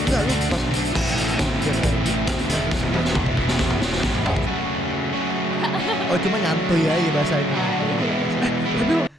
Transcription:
0.06 0.28 D2 medium
0.06 0.26 D3 medium
0.06 0.26 A3 loud
0.06 0.27 D4 loud
0.06 0.27 F#4 loud
0.06 kick loud
0.06 closed hi-hat medium
0.18 closed hi-hat soft
0.27 0.50 D2 medium
0.27 0.48 D3 medium
0.27 0.49 A3 medium
0.27 0.49 D4 medium
0.27 0.50 F#4 medium
0.27 closed hi-hat medium
0.41 closed hi-hat soft
0.50 0.93 B1 medium
0.50 0.70 D3 loud
0.50 0.70 A3 loud
0.50 0.71 D4 loud
0.50 0.71 F#4 loud
0.50 kick loud
0.50 snare loud
0.50 closed hi-hat medium
0.72 0.93 D3 medium
0.72 0.93 A3 medium
0.72 0.93 D4 medium
0.72 0.94 F#4 loud
0.72 closed hi-hat medium
0.85 closed hi-hat soft
0.93 1.16 A1 medium
0.93 1.15 A2 loud
0.93 1.16 E3 loud
0.93 1.16 A3 loud
0.93 1.16 C4 loud
0.93 1.17 E4 loud
0.93 kick loud
0.93 crash loud
1.07 closed hi-hat soft
1.16 1.38 A1 medium
1.16 1.36 A2 medium
1.16 1.38 E3 medium
1.16 1.37 A3 medium
1.16 1.37 C4 medium
1.16 1.39 E4 medium
1.16 closed hi-hat medium
1.28 closed hi-hat soft
1.38 1.60 A1 loud
1.38 1.59 A2 medium
1.38 1.60 E3 loud
1.38 1.59 A3 loud
1.38 1.60 C4 loud
1.38 1.61 E4 loud
1.38 kick loud
1.38 snare loud
1.38 closed hi-hat loud
1.60 1.82 A1 medium
1.60 1.81 A2 medium
1.60 1.82 E3 medium
1.60 1.82 A3 loud
1.60 1.82 C4 medium
1.60 1.83 E4 loud
1.60 closed hi-hat medium
1.73 closed hi-hat soft
1.82 2.04 A1 medium
1.82 2.03 A2 medium
1.82 2.04 E3 medium
1.82 2.04 A3 medium
1.82 2.05 C4 loud
1.82 2.05 E4 loud
1.82 kick loud
1.82 closed hi-hat loud
2.05 2.26 A1 medium
2.05 2.26 A2 medium
2.05 2.26 E3 medium
2.05 2.27 A3 medium
2.05 2.27 C4 medium
2.05 2.27 E4 medium
2.05 closed hi-hat medium
2.27 2.51 D2 loud
2.27 2.48 A2 medium
2.27 2.48 E3 loud
2.27 2.48 A3 loud
2.27 2.48 C4 loud
2.27 2.48 E4 loud
2.27 kick loud
2.27 snare loud
2.27 closed hi-hat loud
2.39 closed hi-hat soft
2.49 2.70 E1 medium
2.49 2.69 E3 medium
2.49 2.70 G#3 loud
2.49 2.70 B3 loud
2.49 2.70 E4 loud
2.49 snare soft
2.49 closed hi-hat medium
2.70 3.13 E1 medium
2.70 2.91 E3 medium
2.70 2.92 G#3 loud
2.70 2.93 B3 loud
2.70 2.93 E4 loud
2.70 kick loud
2.70 snare medium
2.83 high tom medium
2.93 3.13 E3 medium
2.93 3.14 G#3 medium
2.93 3.14 B3 loud
2.93 3.14 E4 loud
2.93 high tom medium
3.05 snare medium
3.14 3.36 E1 loud
3.14 3.35 E3 loud
3.14 3.36 G#3 loud
3.14 3.37 B3 loud
3.14 3.37 E4 loud
3.14 kick loud
3.14 mid tom medium
3.26 kick medium
3.37 3.58 E1 medium
3.37 3.57 E3 medium
3.37 3.58 G#3 medium
3.37 3.58 B3 medium
3.37 3.58 E4 loud
3.37 kick medium
3.48 snare medium
3.59 3.80 E1 medium
3.59 3.79 E3 medium
3.59 3.79 G#3 medium
3.59 3.80 B3 medium
3.59 3.80 E4 loud
3.59 kick loud
3.59 snare medium
3.70 mid tom medium
3.80 4.02 E1 medium
3.80 4.01 E3 medium
3.80 4.02 G#3 medium
3.80 4.02 B3 medium
3.80 4.02 E4 loud
3.80 snare medium
3.93 snare medium
4.02 4.45 G#1 medium
4.02 4.23 E3 medium
4.02 4.23 G#3 loud
4.02 4.24 B3 loud
4.02 4.24 E4 loud
4.02 kick loud
4.02 snare loud
4.15 floor tom medium
4.24 4.45 E3 medium
4.24 4.45 G#3 medium
4.24 4.46 B3 medium
4.24 4.46 E4 loud
4.24 floor tom loud
4.36 kick medium
4.46 5.11 F#2 medium
4.46 5.11 C#3 medium
4.46 5.14 F#3 medium
4.46 5.13 A3 medium
4.46 5.12 C#4 medium
4.46 5.12 F#4 medium
5.13 5.78 F#2 medium
5.13 5.79 C#3 medium
5.13 5.79 F#3 medium
5.13 5.78 A3 medium
5.13 5.78 C#4 medium
5.13 5.78 F#4 medium
5.79 6.22 F#2 medium
5.79 6.22 C#3 medium
5.79 6.23 F#3 medium
5.79 6.23 A3 medium
5.79 6.23 C#4 medium
5.79 6.23 F#4 medium
6.23 6.88 D3 medium
6.23 6.89 F#3 loud
6.23 6.89 A3 medium
6.23 6.89 D4 medium
6.23 6.88 F#4 medium
6.89 7.53 D3 medium
6.89 7.54 F#3 medium
6.89 7.55 A3 medium
6.89 7.55 D4 medium
6.89 7.54 F#4 medium
7.55 7.98 D3 medium
7.55 7.98 F#3 medium
7.55 7.99 A3 medium
7.55 7.99 D4 medium
7.55 7.99 F#4 medium
7.99 8.64 E3 medium
7.99 8.65 G#3 loud
7.99 8.65 B3 loud
7.99 8.64 E4 medium
8.65 9.07 E3 medium
8.65 9.07 G#3 medium
8.65 9.07 B3 medium
8.65 9.07 E4 medium

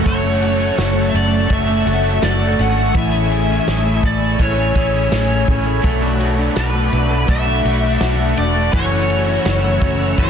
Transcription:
0.00 0.13 E3 medium
0.00 10.30 A3 medium
0.00 0.23 C#4 medium
0.00 0.41 F#4 medium
0.00 2.91 F#5 medium
0.00 2.91 C#6 medium
0.04 0.69 F#1 medium
0.04 1.50 F#2 medium
0.04 1.47 F#3 medium
0.04 0.95 A3 loud
0.04 1.49 A3 medium
0.04 1.11 C#5 medium
0.04 2.92 A5 medium
0.04 kick loud
0.04 ride medium
0.08 1.50 D4 medium
0.08 1.51 F#4 loud
0.23 0.59 C#4 medium
0.42 0.76 F#4 medium
0.42 ride soft
0.60 1.68 C#4 medium
0.78 1.10 F#1 loud
0.78 1.85 F#4 medium
0.78 snare loud
0.78 ride medium
0.78 tambourine medium
0.96 1.32 A3 medium
1.09 1.15 E5 medium
1.14 1.46 F#1 loud
1.14 1.52 D5 medium
1.14 ride soft
1.32 1.50 A3 medium
1.49 1.82 F#1 loud
1.49 1.86 F#3 medium
1.49 1.86 A3 medium
1.49 2.40 A3 medium
1.49 1.85 D4 medium
1.49 1.84 F#4 medium
1.49 kick medium
1.49 ride medium
1.53 2.20 E5 loud
1.68 2.58 C#4 medium
1.85 2.18 F#1 loud
1.85 2.93 F#3 soft
1.85 2.93 A3 soft
1.85 2.95 D4 medium
1.85 2.94 F#4 medium
1.85 2.21 F#4 medium
1.85 ride soft
2.22 2.54 F#1 loud
2.22 3.02 F#4 medium
2.22 2.60 D5 loud
2.22 snare loud
2.22 ride medium
2.22 tambourine medium
2.40 2.76 A3 medium
2.59 2.91 G#1 medium
2.59 3.12 C#4 medium
2.59 2.97 F#5 loud
2.59 ride soft
2.77 3.34 A3 medium
2.93 3.58 A1 loud
2.93 4.39 E3 medium
2.93 4.38 A3 medium
2.93 4.40 E4 medium
2.93 5.81 G#5 medium
2.93 5.81 C#6 medium
2.93 5.81 E6 loud
2.93 kick loud
2.93 ride medium
2.97 4.41 G#4 medium
2.97 4.05 E5 loud
3.13 3.48 C#4 medium
3.31 3.66 G#4 medium
3.31 ride soft
3.49 4.03 C#4 medium
3.67 3.99 A1 loud
3.67 4.75 G#4 medium
3.67 snare loud
3.67 ride medium
3.67 tambourine medium
3.85 4.21 A3 medium
4.03 4.35 A1 medium
4.03 4.42 D5 medium
4.03 kick loud
4.03 ride soft
4.21 5.29 A3 medium
4.39 4.71 A1 loud
4.39 5.91 E3 medium
4.39 4.75 A3 medium
4.39 4.76 C#4 medium
4.39 4.76 E4 medium
4.39 4.74 G#4 medium
4.39 5.45 C#5 medium
4.39 kick medium
4.39 ride medium
4.57 4.93 C#4 soft
4.75 5.07 A1 loud
4.75 5.85 C#4 soft
4.75 5.85 E4 soft
4.75 5.84 G#4 soft
4.75 5.11 G#4 medium
4.75 kick medium
4.75 ride soft
4.94 5.46 C#4 medium
5.12 5.43 A1 medium
5.12 5.91 G#4 medium
5.12 snare loud
5.12 ride medium
5.12 tambourine medium
5.30 5.66 A3 medium
5.48 5.80 A1 medium
5.48 5.91 C#4 medium
5.48 kick medium
5.48 ride soft
5.66 5.84 A3 medium
5.82 6.48 B1 loud
5.82 7.28 B2 medium
5.82 7.27 F#3 medium
5.82 6.74 A3 loud
5.82 7.28 A3 medium
5.82 7.28 D4 loud
5.82 10.30 F#5 medium
5.82 8.70 B5 medium
5.82 8.70 D6 medium
5.82 kick loud
5.82 ride medium
5.87 7.30 F#4 loud
6.02 6.37 D4 medium
6.20 6.55 F#4 medium
6.20 ride soft
6.38 6.91 D4 medium
6.56 6.88 B1 loud
6.56 7.64 F#4 medium
6.56 7.32 B4 medium
6.56 snare loud
6.56 ride medium
6.56 tambourine medium
6.74 7.10 A3 medium
6.92 7.24 B1 medium
6.92 7.45 D4 medium
6.92 ride soft
7.10 7.28 A3 medium
7.27 7.60 B1 loud
7.27 7.64 F#3 medium
7.27 8.19 A3 medium
7.27 7.65 A3 medium
7.27 7.64 D4 medium
7.27 7.62 F#4 medium
7.27 8.38 E5 loud
7.27 kick medium
7.27 ride medium
7.46 7.81 D4 medium
7.64 7.96 B1 loud
7.64 8.74 A3 soft
7.64 8.74 D4 medium
7.64 8.76 F#4 medium
7.64 8.00 F#4 medium
7.64 ride soft
7.82 8.36 D4 medium
8.01 8.33 B1 loud
8.01 9.09 F#4 medium
8.01 snare loud
8.01 ride medium
8.01 tambourine medium
8.19 8.55 A3 medium
8.37 8.69 E1 medium
8.37 8.80 D4 medium
8.37 8.73 D5 loud
8.37 ride soft
8.55 9.63 A3 medium
8.72 10.17 F#2 medium
8.72 10.18 C#3 medium
8.72 10.17 E3 medium
8.72 10.15 E3 medium
8.72 10.18 A3 medium
8.72 10.19 C#4 medium
8.72 10.19 C#5 medium
8.72 10.30 C#6 medium
8.72 10.30 E6 loud
8.72 kick loud
8.72 ride medium
8.77 10.20 F#4 medium
8.91 9.27 C#4 medium
9.10 9.45 F#4 medium
9.10 ride soft
9.28 9.81 C#4 medium
9.45 9.77 F#1 loud
9.45 10.30 F#4 medium
9.45 snare loud
9.45 ride medium
9.45 tambourine medium
9.64 10.00 A3 medium
9.82 10.13 F#1 medium
9.82 10.30 C#4 medium
9.82 kick loud
9.82 ride soft
10.00 10.30 A3 medium
10.16 10.30 F#1 loud
10.16 10.30 E3 medium
10.16 10.30 A3 medium
10.16 10.30 C#4 medium
10.16 10.30 F#4 medium
10.16 10.30 C#5 medium
10.16 kick medium
10.16 ride medium

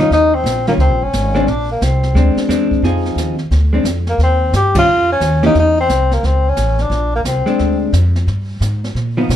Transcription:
0.00 0.10 C#4 medium
0.00 0.10 D#4 medium
0.00 0.10 F4 medium
0.10 0.43 D#2 medium
0.10 0.36 D#4 medium
0.10 brush sweep soft
0.10 snare soft
0.35 0.67 C4 medium
0.44 0.77 A#1 medium
0.44 snare medium
0.44 hi-hat pedal medium
0.67 0.79 D#3 medium
0.67 0.78 G3 medium
0.67 0.73 A#3 medium
0.67 0.79 C#4 medium
0.67 0.79 F4 medium
0.67 snare soft
0.77 0.90 C#2 medium
0.77 1.04 C4 medium
0.77 brush sweep soft
0.77 snare soft
0.90 1.01 A#1 medium
1.02 1.12 G1 medium
1.02 1.49 C#4 medium
1.13 1.46 G#1 medium
1.13 snare medium
1.13 hi-hat pedal medium
1.35 1.46 G#3 medium
1.35 1.46 C4 medium
1.35 1.46 D4 medium
1.35 snare soft
1.47 1.80 A#1 medium
1.47 1.69 D4 medium
1.47 brush sweep soft
1.47 snare soft
1.72 1.85 A#3 medium
1.81 2.14 C2 medium
1.81 2.38 C4 medium
1.81 snare medium
1.81 hi-hat pedal medium
2.03 snare soft
2.14 2.35 D2 medium
2.14 2.48 G#3 medium
2.14 2.48 C4 medium
2.14 2.48 D4 medium
2.14 brush sweep soft
2.14 snare soft
2.35 muted upright bass stroke soft
2.35 snare soft
2.48 2.82 E2 medium
2.48 2.83 G#3 medium
2.48 2.83 C4 medium
2.48 2.83 D4 medium
2.48 snare medium
2.48 hi-hat pedal medium
2.71 kick medium
2.82 3.15 F2 medium
2.82 3.34 F3 medium
2.82 3.35 C4 medium
2.82 3.35 D#4 medium
2.82 3.35 G#4 medium
2.82 brush sweep soft
2.82 snare soft
3.06 snare soft
3.15 3.49 D#2 medium
3.15 snare medium
3.15 hi-hat pedal medium
3.39 snare soft
3.51 3.84 D2 medium
3.51 brush sweep soft
3.51 snare soft
3.73 3.84 G#3 medium
3.73 3.85 C4 medium
3.73 3.85 D4 medium
3.84 4.18 F2 medium
3.84 snare medium
3.84 hi-hat pedal medium
4.07 4.20 A#3 medium
4.07 snare soft
4.18 4.52 D#2 medium
4.18 brush sweep soft
4.18 snare soft
4.23 4.53 C4 medium
4.53 4.86 G2 medium
4.53 4.75 G4 medium
4.53 snare medium
4.53 hi-hat pedal medium
4.75 4.86 D#3 medium
4.75 4.86 G3 medium
4.75 4.87 C#4 medium
4.75 4.87 F4 medium
4.75 5.08 F4 loud
4.75 kick medium
4.75 ride medium
4.87 5.20 F2 medium
4.87 brush sweep soft
5.12 5.42 C#4 medium
5.20 5.54 D#2 medium
5.20 snare medium
5.20 hi-hat pedal medium
5.43 5.54 E3 medium
5.43 5.54 A#3 medium
5.43 5.54 C#4 medium
5.43 5.56 D#4 medium
5.43 5.55 G4 medium
5.43 snare soft
5.55 5.88 E2 medium
5.55 brush sweep soft
5.55 snare soft
5.59 5.77 D#4 medium
5.80 6.16 C4 medium
5.89 6.22 C2 medium
5.89 snare medium
5.89 hi-hat pedal medium
6.11 6.27 A#3 medium
6.11 snare soft
6.23 6.56 C#2 medium
6.23 6.50 C4 medium
6.23 brush sweep soft
6.23 snare soft
6.49 6.83 C#4 medium
6.57 6.89 A1 medium
6.57 snare medium
6.57 hi-hat pedal medium
6.79 7.14 D4 medium
6.79 snare soft
6.90 7.24 A#1 medium
6.90 brush sweep soft
6.90 snare soft
7.15 7.21 A#3 medium
7.25 7.45 C2 medium
7.25 7.78 C4 medium
7.25 snare medium
7.25 hi-hat pedal medium
7.46 7.91 G#3 medium
7.46 7.91 C4 medium
7.46 7.92 D4 medium
7.46 snare soft
7.59 7.92 D2 medium
7.59 brush sweep soft
7.59 snare soft
7.93 8.26 F2 medium
7.93 snare medium
7.93 hi-hat pedal medium
8.16 snare soft
8.27 8.60 G2 medium
8.27 brush sweep soft
8.27 snare soft
8.60 8.94 G#2 medium
8.60 snare medium
8.60 hi-hat pedal medium
8.84 snare soft
8.95 9.28 A#2 medium
8.95 brush sweep medium
8.95 snare soft
9.17 9.36 F3 medium
9.17 9.36 B3 medium
9.17 9.36 D#4 medium
9.29 9.36 B2 medium
9.29 snare medium
9.29 hi-hat pedal medium

